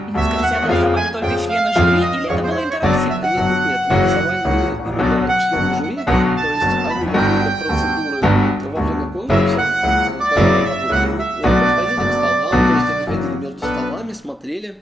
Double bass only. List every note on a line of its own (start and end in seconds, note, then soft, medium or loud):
0.16 0.38 D2 medium
0.42 0.69 D#2 medium
0.69 0.92 F2 medium
1.23 1.45 F2 medium
1.76 1.99 F2 loud
2.30 2.52 F2 medium
2.83 3.06 F#1 medium
3.36 3.59 F#1 medium
3.91 4.13 F#1 loud
4.45 4.68 C#2 medium
4.73 4.99 A1 medium
5.00 5.23 B1 medium
5.55 5.77 F#1 medium
6.08 6.31 B1 loud
6.62 6.84 F#1 medium
6.89 7.15 F1 medium
7.15 7.38 G1 loud
7.69 7.92 D2 medium
8.23 8.45 G1 loud
8.76 8.99 D2 medium
9.30 9.52 F#1 loud
9.83 10.05 C#2 medium
10.37 10.59 F#1 loud
10.90 11.13 C#2 medium
11.44 11.66 B1 loud
11.98 12.21 F#1 medium
12.52 12.75 B1 loud
13.07 13.31 F#1 medium
13.62 13.85 B1 medium